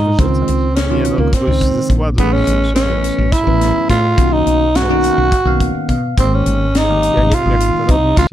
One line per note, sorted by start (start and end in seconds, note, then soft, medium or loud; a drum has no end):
0.00 0.15 G#2 medium
0.00 0.20 D#4 medium
0.18 0.44 C#2 medium
0.18 0.66 C#3 medium
0.18 0.66 D#3 medium
0.18 0.66 G#3 medium
0.18 0.77 C4 medium
0.18 0.66 C4 medium
0.18 0.67 F4 medium
0.18 kick loud
0.18 closed hi-hat medium
0.48 1.11 C#2 medium
0.48 closed hi-hat soft
0.75 1.18 C#4 medium
0.75 snare medium
0.75 closed hi-hat medium
0.90 1.28 D#3 medium
0.90 1.28 G#3 medium
0.90 1.28 C4 medium
0.90 1.28 C#4 medium
0.90 1.28 F4 medium
1.05 closed hi-hat medium
1.18 1.31 C#2 medium
1.18 1.36 A#3 medium
1.33 1.98 C4 medium
1.33 kick medium
1.33 snare soft
1.33 closed hi-hat medium
1.47 1.72 C#2 medium
1.47 1.95 C#3 medium
1.47 1.94 D#3 medium
1.47 1.94 G#3 medium
1.47 1.94 C4 medium
1.47 1.95 D#4 medium
1.61 kick medium
1.61 closed hi-hat medium
1.76 muted fretless electric bass stroke soft
1.89 2.15 A#1 medium
1.89 kick medium
1.89 closed hi-hat soft
2.18 2.43 A1 medium
2.18 2.65 E3 medium
2.18 2.65 A3 medium
2.18 2.66 B3 medium
2.18 2.34 B3 medium
2.18 2.66 C#4 medium
2.18 2.66 G#4 medium
2.18 kick loud
2.18 closed hi-hat medium
2.33 2.74 C#4 loud
2.47 3.10 A1 medium
2.47 closed hi-hat medium
2.75 3.34 C#4 medium
2.75 snare loud
2.75 closed hi-hat medium
2.89 3.27 E3 medium
2.89 3.27 A3 medium
2.89 3.27 B3 medium
2.89 3.28 C#4 medium
2.89 3.28 B4 medium
3.04 closed hi-hat medium
3.18 3.31 A1 medium
3.32 3.89 E4 loud
3.32 kick loud
3.32 closed hi-hat medium
3.46 3.72 A1 medium
3.46 3.94 E3 medium
3.46 3.94 A3 medium
3.46 3.94 B3 medium
3.46 3.94 C#4 medium
3.46 3.94 B4 medium
3.61 snare soft
3.61 closed hi-hat medium
3.76 muted fretless electric bass stroke soft
3.89 4.15 A2 medium
3.89 4.34 F4 medium
3.89 kick medium
3.89 snare soft
3.89 closed hi-hat medium
4.17 4.43 B1 loud
4.17 4.65 D#3 medium
4.17 4.65 A#3 medium
4.17 4.65 B3 medium
4.17 4.65 C#4 medium
4.17 4.65 F#4 medium
4.17 kick loud
4.17 closed hi-hat medium
4.33 4.78 D#4 loud
4.46 5.09 B1 medium
4.46 closed hi-hat medium
4.75 5.90 F#4 loud
4.75 snare medium
4.75 closed hi-hat medium
4.89 5.27 D#3 medium
4.89 5.27 A#3 medium
4.89 5.27 B3 medium
4.89 5.27 C#4 medium
4.89 5.28 D#4 loud
5.04 closed hi-hat medium
5.18 5.30 B1 medium
5.32 kick loud
5.32 closed hi-hat medium
5.45 5.71 B1 medium
5.45 5.93 D#3 medium
5.45 5.93 A#3 medium
5.45 5.94 B3 medium
5.45 5.94 C#4 medium
5.45 5.89 F5 medium
5.60 5.87 F#5 medium
5.60 kick medium
5.60 closed hi-hat soft
5.75 muted fretless electric bass stroke soft
5.88 6.14 B2 medium
5.88 6.16 F5 medium
5.88 kick medium
5.88 closed hi-hat soft
6.17 6.43 G#1 medium
6.17 6.64 D#3 medium
6.17 6.65 G#3 medium
6.17 6.65 A#3 medium
6.17 6.36 C4 medium
6.17 6.65 G4 medium
6.17 6.65 C5 medium
6.17 kick loud
6.17 closed hi-hat medium
6.34 6.79 C#4 medium
6.46 7.09 G#1 medium
6.46 closed hi-hat medium
6.75 7.35 D#4 medium
6.75 snare medium
6.75 closed hi-hat medium
6.89 7.26 D#3 medium
6.89 7.27 G#3 medium
6.89 7.27 A#3 medium
6.89 7.27 C4 medium
6.89 7.27 G4 medium
7.03 closed hi-hat medium
7.17 7.30 G#1 medium
7.31 7.92 F4 medium
7.31 kick medium
7.31 closed hi-hat medium
7.45 7.71 G#1 medium
7.45 7.93 D#3 medium
7.45 7.93 G#3 medium
7.45 7.93 A#3 medium
7.45 7.94 C4 medium
7.45 7.94 D#4 medium
7.60 closed hi-hat medium
7.75 muted fretless electric bass stroke soft
7.89 8.14 C2 medium
7.89 8.18 D#4 medium
7.89 kick medium
7.89 closed hi-hat medium
8.17 8.27 C#2 medium
8.17 8.27 D#3 medium
8.17 8.27 G#3 medium
8.17 8.27 C4 medium
8.17 8.27 C#4 medium
8.17 8.27 F4 loud
8.17 8.27 F4 medium
8.17 kick medium
8.17 closed hi-hat medium